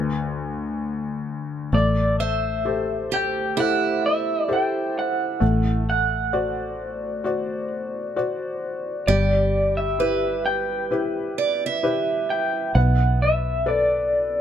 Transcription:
Already playing: felt piano D2, steel-string acoustic guitar B4, clean electric guitar B4
1.73 fingered electric bass A1, felt piano A3, clean electric guitar D5
2.20 steel-string acoustic guitar C5, clean electric guitar E5
2.65 felt piano G4 A4 C5
3.12 steel-string acoustic guitar G4, clean electric guitar G5
3.57 steel-string acoustic guitar E4, felt piano G4 A4 C5, clean electric guitar F#5
4.06 clean electric guitar E5
4.48 felt piano G4 A4 C5
4.53 clean electric guitar G5
4.99 clean electric guitar F#5
5.40 fingered electric bass A1, felt piano A3
5.90 clean electric guitar F#5
6.33 felt piano F#4 C5 D5
7.24 felt piano F#4 C5 D5
8.16 felt piano F#4 C5 D5
9.07 fingered electric bass G1, felt piano G3, steel-string acoustic guitar G4, clean electric guitar D5
9.77 clean electric guitar E5
9.99 felt piano E4 G4 B4, steel-string acoustic guitar B4
10.46 clean electric guitar G5
10.91 felt piano E4 G4 B4
11.38 steel-string acoustic guitar D5
11.66 steel-string acoustic guitar E5
11.83 felt piano E4 G4 B4
12.30 clean electric guitar G5
12.75 fingered electric bass B1, felt piano B3, clean electric guitar F#5
13.22 clean electric guitar E5
13.66 felt piano A4 B4 D5, clean electric guitar D5

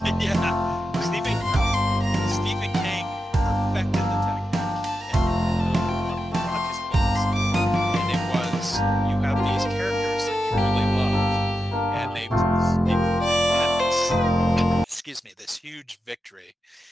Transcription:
Already playing: double bass F1
0.35 hammered dulcimer A3 C4 F4, snare, ride
0.94 hammered dulcimer A3 C4 F4, snare, ride
1.25 double bass A1, violin A#5, ride
1.40 double bass G1, violin C6
1.54 double bass G1, hammered dulcimer A#3 D4 G4, kick, ride
1.59 violin D6
1.74 violin C6
2.04 violin A#5
2.14 hammered dulcimer A#3 D4 F4, snare, ride
2.31 violin G5
2.46 violin G5
2.74 hammered dulcimer A#3 D4 G4, violin F5, snare, ride
2.89 violin G5
3.33 double bass G1, hammered dulcimer A#3 D4 G4, kick, ride
3.93 hammered dulcimer A#3 D4 A4, snare, ride
4.53 hammered dulcimer A#3 D4 G4, snare, ride
4.84 violin A5, ride
5.01 violin A#5
5.13 double bass F1, hammered dulcimer A3 C4 F4, violin C6, kick, ride
5.30 violin A#5
5.60 violin A5
5.73 hammered dulcimer A3 C4 F4, snare, ride
5.89 violin G5
6.03 violin G5
6.10 violin A5
6.17 violin G5
6.32 hammered dulcimer A3 C4 G4, violin A5, snare, ride
6.50 violin C6
6.92 double bass G1, hammered dulcimer A#3 D4 G4, violin A#5, kick, ride
7.16 violin C6
7.36 violin D6
7.52 hammered dulcimer A#3 D4 F4, violin D#6, snare, ride
7.74 violin D6, snare
7.94 violin C6, snare
8.11 hammered dulcimer A#3 D4 G4, snare, ride
8.16 violin A#5
8.34 snare
8.44 ride
8.53 snare
8.72 double bass G1, hammered dulcimer A#3 D4 G4
9.32 hammered dulcimer A#3 D4 G4
9.36 violin G4
9.40 violin F4
9.49 violin G4
9.58 violin C5
9.66 violin A#4
9.91 hammered dulcimer A#3 D4 A#4
10.27 violin A4
10.52 double bass G1, hammered dulcimer A#3 D4 G4
10.58 violin G4
11.12 hammered dulcimer A#3 D4 A4
11.71 hammered dulcimer A#3 D4 A#4
12.31 double bass F1, hammered dulcimer A3 C4 F4
12.86 hammered dulcimer F3 C4, violin C5
12.91 hammered dulcimer G4, violin A#4
13.21 violin D5
13.49 hammered dulcimer A3 C4 F4
13.80 violin C5
14.08 double bass F1, hammered dulcimer F3 C4 D#4, violin A#4
14.70 hammered dulcimer F3 C4 D4

